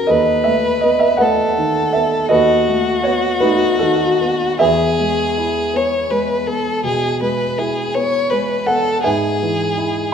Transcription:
0.00 0.12 F#3 soft
0.00 0.12 C#4 medium
0.00 0.12 F#4 medium
0.00 0.12 A#4 medium
0.07 2.27 D#2 medium
0.07 0.43 A4 medium
0.07 0.43 B4 medium
0.07 1.23 B4 medium
0.07 0.45 D#5 medium
0.44 1.06 A3 soft
0.44 0.82 E5 medium
0.81 1.43 B3 soft
0.81 1.01 D#5 medium
0.99 1.19 E5 medium
1.17 1.79 A3 medium
1.17 1.89 B4 medium
1.17 1.89 D#5 medium
1.17 1.92 F#5 medium
1.21 2.30 A4 medium
1.58 2.16 D#3 soft
1.93 2.53 B3 soft
1.93 2.30 E5 medium
2.29 4.58 D#2 medium
2.29 4.58 F#4 medium
2.29 3.01 A4 medium
2.29 3.01 B4 medium
2.29 3.04 D#5 medium
2.69 3.28 A3 soft
3.04 3.66 B3 medium
3.04 3.42 C#5 medium
3.40 4.06 A3 medium
3.40 3.78 D#4 medium
3.40 3.78 F#4 medium
3.40 3.80 B4 medium
3.79 4.46 D#3 soft
3.79 4.57 D#4 medium
3.79 4.58 F#4 medium
3.79 4.61 A4 medium
4.21 4.62 B3 soft
4.59 6.80 E2 medium
4.59 8.63 G#4 medium
4.59 5.77 G#4 medium
4.59 8.63 B4 medium
4.59 8.67 E5 medium
4.99 5.59 G#3 soft
5.38 5.96 E4 soft
5.74 6.33 B3 soft
5.74 6.12 C#5 medium
6.10 6.69 G#3 soft
6.10 6.49 B4 medium
6.47 7.07 B3 soft
6.47 6.84 A4 medium
6.84 7.43 B2 medium
6.84 7.20 G#4 medium
7.21 7.80 G#3 soft
7.21 7.60 B4 medium
7.58 8.17 E4 medium
7.58 7.96 G#4 medium
7.94 8.54 B3 soft
7.94 8.32 C#5 medium
8.30 8.90 G#3 soft
8.30 8.68 B4 medium
8.66 9.05 B3 soft
8.66 9.03 A4 medium
8.66 9.04 F#5 medium
9.03 10.13 G#2 medium
9.03 10.13 G#4 medium
9.03 10.10 B4 medium
9.03 10.10 E5 medium
9.03 10.12 G#5 medium
9.42 10.00 E3 soft
9.78 10.13 E4 soft

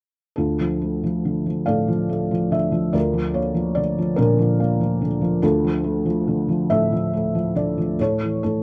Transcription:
0.36 2.91 D2 soft
0.36 1.64 D4 soft
0.36 1.64 F4 soft
0.36 1.65 A4 medium
0.61 1.02 F3 soft
0.81 2.08 A3 soft
1.04 1.45 F3 soft
1.25 2.50 D3 soft
1.46 1.87 F3 soft
1.66 2.90 A2 soft
1.66 2.90 A4 soft
1.66 2.90 D5 medium
1.66 2.54 F5 medium
1.88 2.30 F3 soft
2.09 2.91 A3 soft
2.31 2.70 F3 soft
2.51 2.92 D3 soft
2.51 2.95 E5 medium
2.72 2.93 F3 soft
2.93 5.39 D2 soft
2.93 4.14 F4 soft
2.93 4.14 A#4 soft
2.93 3.36 D5 medium
3.14 3.53 F3 soft
3.34 4.59 A#3 soft
3.34 3.77 C#5 medium
3.55 3.97 F3 soft
3.75 5.00 D3 soft
3.75 4.19 D5 medium
3.98 4.37 F3 soft
4.16 5.39 A#2 medium
4.16 5.39 D4 soft
4.16 5.39 F4 soft
4.16 5.07 A#4 medium
4.39 4.79 F3 soft
4.60 5.41 A#3 soft
4.81 5.20 F3 soft
5.02 5.42 D3 soft
5.22 5.42 F3 soft
5.42 7.95 D2 medium
5.42 6.66 D4 soft
5.42 6.66 F4 soft
5.42 6.69 A4 medium
5.64 6.04 F3 soft
5.84 7.12 A3 soft
6.06 6.47 F3 soft
6.28 7.54 D3 soft
6.49 6.91 F3 soft
6.70 7.95 A2 medium
6.70 7.95 A4 medium
6.70 7.52 E5 medium
6.92 7.33 F3 soft
7.13 7.97 A3 soft
7.35 7.76 F3 soft
7.55 7.98 D3 soft
7.55 7.97 D5 medium
7.78 7.99 F3 soft
7.99 8.43 A2 soft
7.99 8.62 E4 soft
7.99 8.42 A4 soft
7.99 8.41 C#5 medium
8.22 8.62 E3 soft
8.43 8.62 A2 soft
8.43 8.62 A4 medium

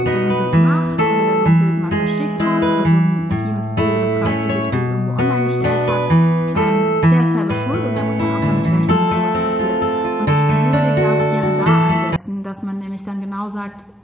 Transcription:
0.00 0.50 B2 medium
0.00 0.50 F#4 medium
0.06 0.98 B3 medium
0.06 0.50 D#4 medium
0.30 0.98 B4 medium
0.53 1.45 E3 medium
0.98 1.42 A3 medium
0.98 1.45 A4 medium
1.45 2.82 E3 medium
1.91 2.38 G#3 medium
1.91 2.82 G#4 medium
2.39 2.83 G#3 medium
2.39 2.83 E4 medium
2.62 2.82 B4 medium
2.85 3.29 E3 medium
3.31 4.70 A2 medium
3.77 4.23 A3 medium
3.77 4.70 E4 medium
4.25 4.68 A3 medium
4.25 4.68 C#4 medium
4.49 4.69 C#5 medium
4.72 6.07 B2 medium
5.18 5.63 B3 medium
5.18 6.08 F#4 medium
5.64 6.55 B3 medium
5.64 6.07 D4 medium
5.87 6.56 B4 medium
6.10 7.00 E3 medium
6.56 7.00 A3 medium
6.56 7.03 A4 medium
7.03 7.46 E3 medium
7.49 8.88 A2 medium
7.49 8.86 B4 medium
7.73 9.11 A3 medium
7.96 8.86 C#4 medium
8.19 8.88 E4 medium
8.42 8.64 D3 medium
8.65 8.88 E3 medium
8.88 10.24 F3 medium
8.88 9.81 A4 medium
9.11 10.24 A3 medium
9.35 10.27 C4 medium
9.59 10.03 F4 medium
9.82 10.26 A4 medium
10.04 10.24 F4 medium
10.27 11.65 D3 medium
10.27 11.18 A4 medium
10.49 11.62 A3 medium
10.73 11.63 D4 medium
10.97 11.41 F#4 medium
11.19 11.65 A4 medium
11.42 11.63 F#4 medium
11.66 12.12 E3 medium
11.66 12.12 A4 medium
11.89 12.09 A3 medium
12.12 12.16 E3 medium
12.12 12.16 B4 medium

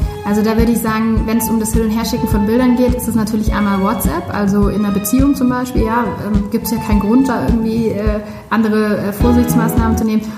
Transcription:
0.01 0.86 G#4 medium
0.01 0.86 G#5 medium
0.01 kick medium
0.01 closed hi-hat medium
0.01 muted conga soft
0.01 low conga medium
0.16 muted conga soft
0.30 closed hi-hat medium
0.30 high conga medium
0.45 closed hi-hat soft
0.59 kick loud
0.59 snare loud
0.59 clap medium
0.73 muted conga soft
0.73 high conga medium
0.87 closed hi-hat medium
0.87 low conga medium
1.02 closed hi-hat soft
1.16 1.73 A4 medium
1.16 1.73 A5 medium
1.16 kick loud
1.16 closed hi-hat medium
1.31 closed hi-hat soft
1.45 closed hi-hat medium
1.45 high conga medium
1.61 closed hi-hat soft
1.74 kick medium
1.74 snare medium
1.74 clap medium
1.74 high conga medium
1.89 muted conga soft
2.02 3.16 A4 loud
2.02 3.16 A5 loud
2.02 closed hi-hat medium
2.02 high conga medium
2.17 closed hi-hat soft
2.17 low conga medium
2.31 kick loud
2.31 closed hi-hat medium
2.31 muted conga soft
2.31 low conga medium
2.47 closed hi-hat soft
2.60 closed hi-hat medium
2.60 high conga medium
2.75 closed hi-hat soft
2.89 kick loud
2.89 snare loud
2.89 clap medium
3.03 high conga medium
3.17 closed hi-hat medium
3.17 low conga medium
3.32 closed hi-hat soft
3.46 4.32 C#5 medium
3.46 4.32 C#6 loud
3.46 kick loud
3.46 closed hi-hat medium
3.46 muted conga soft
3.61 snare soft
3.61 muted conga soft
3.75 closed hi-hat medium
3.75 high conga medium
3.91 closed hi-hat soft
4.04 kick medium
4.04 snare loud
4.04 clap medium
4.04 muted conga soft
4.04 high conga medium
4.19 muted conga soft
4.33 closed hi-hat medium
4.33 high conga medium
4.47 closed hi-hat soft
4.47 low conga medium
4.62 5.47 D#5 medium
4.62 5.47 D#6 medium
4.62 kick medium
4.62 closed hi-hat medium
4.62 muted conga soft
4.62 low conga medium
4.77 muted conga soft
4.90 closed hi-hat medium
4.90 high conga medium
5.05 closed hi-hat soft
5.19 kick loud
5.19 snare loud
5.19 clap medium
5.19 muted conga soft
5.33 closed hi-hat soft
5.33 high conga medium
5.47 closed hi-hat medium
5.47 low conga medium
5.62 closed hi-hat soft
5.77 6.33 B4 medium
5.77 6.33 B5 loud
5.77 kick loud
5.77 closed hi-hat medium
5.77 muted conga soft
5.91 closed hi-hat soft
6.05 closed hi-hat medium
6.05 high conga medium
6.21 closed hi-hat soft
6.34 kick medium
6.34 snare medium
6.34 clap medium
6.34 high conga medium
6.49 closed hi-hat soft
6.62 7.76 A4 loud
6.62 7.75 A5 loud
6.62 closed hi-hat medium
6.62 high conga medium
6.77 closed hi-hat soft
6.77 low conga medium
6.91 kick loud
6.91 closed hi-hat medium
6.91 low conga medium
7.06 closed hi-hat soft
7.06 muted conga soft
7.20 closed hi-hat medium
7.20 high conga medium
7.35 closed hi-hat soft
7.49 kick loud
7.49 snare loud
7.49 clap medium
7.62 closed hi-hat soft
7.62 muted conga soft
7.62 high conga medium
7.77 closed hi-hat medium
7.77 low conga medium
7.92 closed hi-hat soft
8.06 kick medium
8.06 crash medium
9.19 9.39 E2 medium
9.19 10.03 E3 medium
9.19 10.03 G#3 medium
9.19 10.03 B3 medium
9.19 10.03 D#4 medium
9.19 10.03 E4 medium
9.19 9.28 F#4 medium
9.19 9.44 G#4 loud
9.19 10.03 B4 medium
9.19 9.44 G#5 loud
9.19 muted clean electric guitar stroke medium
9.19 kick loud
9.19 crash loud
9.19 low conga medium
9.29 10.03 G#4 medium
9.35 9.48 B3 medium
9.35 9.48 D#4 medium
9.35 9.49 G#4 medium
9.35 closed hi-hat soft
9.35 muted conga soft
9.49 9.68 E3 medium
9.49 9.61 B3 medium
9.49 9.61 D#4 medium
9.49 9.62 G#4 medium
9.49 closed hi-hat medium
9.49 high conga medium
9.64 10.03 F#4 medium
9.64 10.03 F#5 medium
9.64 muted clean electric guitar stroke soft
9.64 closed hi-hat soft
9.78 9.96 E2 loud
9.78 muted clean electric guitar stroke soft
9.78 kick loud
9.78 snare loud
9.78 clap loud
9.78 muted conga soft
9.91 muted clean electric guitar stroke medium
9.91 closed hi-hat soft
9.91 muted conga soft
9.91 high conga medium

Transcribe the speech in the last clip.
Also da würde ich sagen, wenn es um das Hin- und Herschicken von Bildern geht, ist es natürlich einmal WhatsApp. Also in einer Beziehung zum Beispiel, ja, ähm, gibt es ja keinen Grund, da irgendwie äh, andere äh, Vorsichtsmaßnahmen zu nehmen.